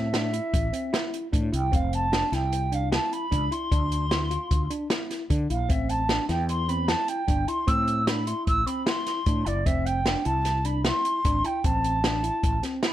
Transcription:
Already playing: fretless electric bass A2, flute E5
0.13 tine electric piano D4, snare, closed hi-hat
0.33 tine electric piano E4, closed hi-hat
0.54 fretless electric bass A1, kick, closed hi-hat
0.73 tine electric piano C4, closed hi-hat
0.93 tine electric piano E4, snare, closed hi-hat
1.14 closed hi-hat
1.32 fretless electric bass A2, tine electric piano D4, kick, closed hi-hat
1.52 fretless electric bass C2, tine electric piano E4, flute G5, closed hi-hat
1.72 fretless electric bass F1, tine electric piano C4, flute F5, kick, closed hi-hat
1.93 flute A5, closed hi-hat
2.12 tine electric piano D4, snare, closed hi-hat
2.32 fretless electric bass C2, tine electric piano E4, flute G5, snare, closed hi-hat
2.53 closed hi-hat
2.72 tine electric piano D4, flute F5, closed hi-hat
2.92 tine electric piano E4, flute A5, snare, closed hi-hat
3.13 flute B5, closed hi-hat
3.31 fretless electric bass C#2, tine electric piano D4, kick, closed hi-hat
3.51 tine electric piano E4, flute C6, closed hi-hat
3.71 fretless electric bass D2, tine electric piano D4, kick, closed hi-hat
3.92 closed hi-hat
4.11 tine electric piano E4, snare, closed hi-hat
4.31 tine electric piano F4, closed hi-hat
4.51 fretless electric bass D2, kick, closed hi-hat
4.70 tine electric piano D4, closed hi-hat
4.90 tine electric piano E4, snare, closed hi-hat
5.11 snare, closed hi-hat
5.30 fretless electric bass D3, tine electric piano D4, kick, closed hi-hat
5.50 fretless electric bass A#1, tine electric piano E4, flute F5, closed hi-hat
5.69 fretless electric bass A1, tine electric piano C4, flute E5, kick, closed hi-hat
5.89 flute A5, closed hi-hat
6.09 tine electric piano D4, snare, closed hi-hat
6.29 fretless electric bass E2, tine electric piano E4, flute G5, snare, closed hi-hat
6.49 flute C6, closed hi-hat
6.68 tine electric piano C4, flute B5, closed hi-hat
6.88 tine electric piano E4, flute A5, snare, closed hi-hat
7.08 flute G5, closed hi-hat
7.28 fretless electric bass G1, tine electric piano D4, kick, closed hi-hat
7.48 tine electric piano E4, flute C6, closed hi-hat
7.67 fretless electric bass A2, tine electric piano C4, flute E6, kick, closed hi-hat
7.88 closed hi-hat
8.07 tine electric piano D4, flute B5, snare, closed hi-hat
8.26 tine electric piano E4, flute C6, closed hi-hat
8.47 fretless electric bass A1, flute E6, kick, closed hi-hat
8.66 tine electric piano C4, flute B5, closed hi-hat
8.86 tine electric piano E4, flute C6, snare, closed hi-hat
9.07 snare, closed hi-hat
9.26 fretless electric bass A2, tine electric piano D4, kick, closed hi-hat
9.46 fretless electric bass F#1, tine electric piano E4, flute D5, closed hi-hat
9.66 fretless electric bass F1, tine electric piano C4, flute E5, kick, closed hi-hat
9.85 flute G5, closed hi-hat
10.06 tine electric piano D4, snare, closed hi-hat
10.25 fretless electric bass C2, tine electric piano E4, flute A5, closed hi-hat
10.45 snare, closed hi-hat
10.65 tine electric piano D4, flute B5, closed hi-hat
10.85 tine electric piano E4, flute C6, snare, closed hi-hat
11.05 closed hi-hat
11.25 fretless electric bass G#1, tine electric piano D4, kick, closed hi-hat
11.44 tine electric piano E4, flute G5, closed hi-hat
11.64 fretless electric bass A1, tine electric piano C4, flute A5, kick, closed hi-hat
11.84 closed hi-hat
12.04 tine electric piano D4, snare, closed hi-hat
12.23 tine electric piano E4, closed hi-hat
12.43 fretless electric bass A1, kick, closed hi-hat
12.63 tine electric piano C4, snare, closed hi-hat
12.83 tine electric piano E4, flute B5, snare, closed hi-hat

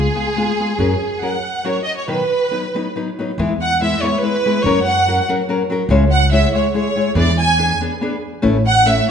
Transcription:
Already playing: violin section G#4
0.15 nylon-string guitar G#3 B3 F4 G#4
0.36 nylon-string guitar G#3 B3 F4 G#4
0.60 nylon-string guitar G#3 B3 F4 G#4
0.79 upright bass F#2, nylon-string guitar F#3 C#4 F#4 A#4
1.22 nylon-string guitar F#3 C#4 F#4 A#4, violin section F#5
1.64 nylon-string guitar F#3 C#4 F#4 A#4, violin section C#5
1.84 violin section D#5
1.96 violin section C#5
2.07 nylon-string guitar B2 D#3 F#3 B3 D#4 B4, violin section B4
2.51 nylon-string guitar F#3 B3 D#4 B4
2.74 nylon-string guitar F#3 B3 D#4 B4
2.96 nylon-string guitar F#3 B3 D#4 B4
3.19 nylon-string guitar F#3 B3 D#4 B4
3.38 upright bass E2, nylon-string guitar E3 G#3 B3 E4 B4
3.61 violin section F#5
3.81 nylon-string guitar G#3 B3 E4 B4, violin section E5
4.02 nylon-string guitar G#3 B3 E4 B4, violin section C#5
4.23 nylon-string guitar G#3 B3 E4 B4, violin section B4
4.46 nylon-string guitar G#3 B3 E4 B4
4.64 upright bass F#2, nylon-string guitar F#3 C#4 F#4 A#4, violin section C#5
4.85 violin section F#5
5.07 nylon-string guitar F#3 C#4 F#4 A#4
5.29 nylon-string guitar F#3 C#4 F#4 A#4
5.49 nylon-string guitar F#3 C#4 F#4 A#4
5.70 nylon-string guitar F#3 C#4 F#4 A#4
5.89 upright bass C#2, nylon-string guitar C#3 G#3 E4 G#4 C#5
6.12 violin section F#5
6.32 nylon-string guitar G#3 E4 G#4 C#5, violin section E5
6.54 nylon-string guitar G#3 E4 G#4 C#5, violin section C#5
6.74 nylon-string guitar G#3 E4 G#4 C#5, violin section C#5
6.96 nylon-string guitar G#3 E4 G#4 C#5
7.15 upright bass E2, nylon-string guitar E3 B3 D4 G#4 B4, violin section D5
7.39 violin section G#5
7.58 nylon-string guitar B3 D4 G#4 B4
7.81 nylon-string guitar B3 D4 G#4 B4
8.01 nylon-string guitar B3 D4 G#4 B4
8.42 upright bass A1, nylon-string guitar A3 C#4 E4 B4
8.67 violin section F#5
8.86 nylon-string guitar A3 C#4 E4 B4, violin section E5

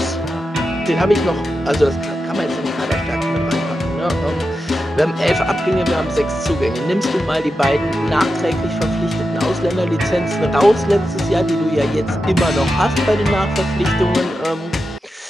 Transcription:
Already playing: picked electric bass E2, clean electric guitar E3 G#3 B3 E4, transistor combo organ E4, tonewheel organ E4 B4 G#5
0.24 picked electric bass E3, ride
0.55 picked electric bass B1, clean electric guitar E3 G#3 B3 E4, kick, ride
0.61 transistor combo organ E4
0.85 ride
0.92 transistor combo organ G#4
1.00 kick
1.14 picked electric bass E2, snare, ride
1.29 picked electric bass B1
1.44 transistor combo organ E4, ride
1.74 picked electric bass E2, kick, ride
2.03 ride
2.33 snare
2.48 snare
2.64 snare
2.78 snare
2.91 picked electric bass E2, clean electric guitar E3 G#3 B3 E4, transistor combo organ E5, kick, ride
3.07 picked electric bass C#2
3.12 transistor combo organ E5
3.21 picked electric bass E3, transistor combo organ D5, ride
3.36 kick
3.51 snare, ride
3.65 transistor combo organ C#5, snare
3.80 picked electric bass B1, kick, ride
4.10 picked electric bass E2, transistor combo organ B4, kick, ride
4.26 snare
4.38 picked electric bass E2, ride
4.42 transistor combo organ A4
4.68 picked electric bass E2, transistor combo organ G#4, snare, ride
4.97 picked electric bass E3, ride
5.15 snare
5.27 picked electric bass B1, clean electric guitar E3 G#3 B3 E4, transistor combo organ F#5, kick, ride
5.44 snare
5.58 transistor combo organ E5, ride
5.72 kick
5.86 picked electric bass E2, snare, ride
6.02 picked electric bass B1, transistor combo organ D5
6.16 ride
6.45 picked electric bass E2, transistor combo organ C#5, kick, ride
6.75 transistor combo organ B4, ride
7.03 snare, ride
7.08 transistor combo organ B4
7.20 kick
7.34 ride
7.62 picked electric bass A1, clean electric guitar A2 E3 A3 C#4 E4, tonewheel organ E4 C#5 E5, kick, ride
7.66 transistor combo organ E4
7.77 picked electric bass F#1
7.93 picked electric bass A2, transistor combo organ G#4, ride
8.08 kick
8.21 snare, ride
8.27 transistor combo organ F#4
8.51 picked electric bass E2, kick, ride
8.58 transistor combo organ E4
8.81 picked electric bass A1, kick, ride
9.11 picked electric bass A1, ride
9.40 picked electric bass A1, snare, ride
9.70 picked electric bass A2, ride
9.99 picked electric bass E2, clean electric guitar A2 E3 A3 C#4 E4, transistor combo organ E4, kick, ride
10.31 transistor combo organ G#4, ride
10.45 kick
10.59 picked electric bass A1, snare, ride
10.74 picked electric bass E2
10.90 transistor combo organ F#4, ride
11.18 picked electric bass A1, transistor combo organ E4, kick, ride
11.48 ride
11.76 picked electric bass A1, snare
11.90 picked electric bass G#1
12.05 picked electric bass F#1, mid tom
12.21 picked electric bass E1, floor tom
12.36 picked electric bass E1, clean electric guitar E2 B2 E3, tonewheel organ B3 G#4 E5, kick, crash
12.54 snare
12.67 picked electric bass D2, clean electric guitar D3 A3 D4, kick, ride
12.95 picked electric bass G1, clean electric guitar G2 D3 G3, snare, ride
13.25 picked electric bass D2, clean electric guitar D3 A3 D4, tonewheel organ A3 D4 D5, kick, ride
13.56 ride
13.84 picked electric bass A1, clean electric guitar A2 E3 A3, tonewheel organ G#3 E4 B4, kick, ride
14.15 snare, ride
14.45 ride
14.73 kick, ride

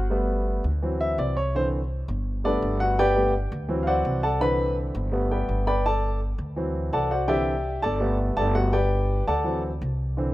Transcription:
Already playing: upright bass G1
0.10 grand piano G3 A3 B3
0.64 upright bass D2
0.82 grand piano E3 F#3 C4
1.01 grand piano E5
1.18 upright bass C2, grand piano D5
1.37 grand piano C#5
1.55 grand piano D3 E3 C4 C5
2.08 upright bass G1
2.44 grand piano G3 A3 B3 D4 A4 B4 D5
2.62 upright bass G1
2.80 grand piano F#4 F#5
2.99 grand piano G4 B4 D5 G5
3.16 grand piano G3 A3 B3
3.52 upright bass D2
3.69 grand piano E3 F#3 C4
3.83 grand piano F5
3.87 grand piano F#4 C5 D5 F#5
4.05 upright bass C2
4.23 grand piano A4 D5 F#5 A5
4.40 grand piano D3 E3 C4 B4 B5
4.95 upright bass G1
5.12 grand piano G3 A3 B3
5.31 grand piano G4 B4 D5 G5
5.49 upright bass G1
5.67 grand piano B4 D5 G5 B5
5.86 grand piano A4 D5 A5
6.38 upright bass D2
6.56 grand piano E3 F#3 C4
6.93 upright bass C2, grand piano A4 D5 F#5 A5
7.11 grand piano F#4 C5 D5 F#5
7.27 grand piano D3 E3 C4 G4 D5 E5 G5
7.82 upright bass G1, grand piano A4 D5 A5
8.00 grand piano G3 A3 B3
8.37 upright bass G1, grand piano A4 D5 A5
8.54 grand piano G3 A3 B3 F#4 F#5
8.73 grand piano G4 B4 D5 G5
9.27 upright bass D2, grand piano A4 D5 F#5 A5
9.44 grand piano E3 F#3 C4
9.82 upright bass C2
10.17 grand piano D3 E3 C4

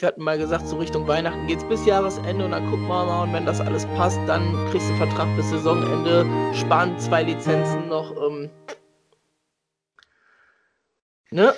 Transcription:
0.37 cello D#2, violin G5
0.60 viola D#4, violin A#4 G#5
0.82 cello D#2, violin A#5
1.05 viola D#4, violin A#4 C6
1.27 cello D#2, viola D#4, violin G4 A#5
1.49 viola D#4, violin G4 C6
1.71 cello D#2, violin C#6
1.93 viola D#4, violin G4
2.04 violin C6
2.14 cello G#2
2.36 viola D#4, violin G#4 A#5
2.58 cello G#2, violin G#5
2.70 violin C6
2.80 viola D#4, violin G#4
2.91 violin A#5
3.01 cello G#2, violin G#5
3.23 viola D#4, violin G#4 G5
3.45 cello G#2, violin F5
3.67 viola D#4, violin G#4 D#5
3.89 cello G2, viola D#4, violin A#4 G5
4.10 viola D#4, violin A#4 A#5
4.33 cello G2, violin C6
4.54 viola D#4, violin A#4 D6
4.76 cello G#2, viola D#4, violin G#4 C6
4.98 viola D#4, violin G#4
5.09 violin A#5
5.20 cello G#2, violin C6
5.42 viola D#4, violin G#4
5.52 violin D6
5.63 cello A#2, viola D#4, violin G4 D#6
5.85 viola D#4, violin G4 D6
6.08 cello A#2, violin C6
6.30 viola D#4, violin G4 A#5
6.53 cello A#2, viola D4, violin G#4 G#5
6.76 viola D4, violin G#4 G5
6.98 cello A#2, violin F5
7.22 viola D4, violin G#4
7.45 cello D#3, viola D#4, violin G4 D#5

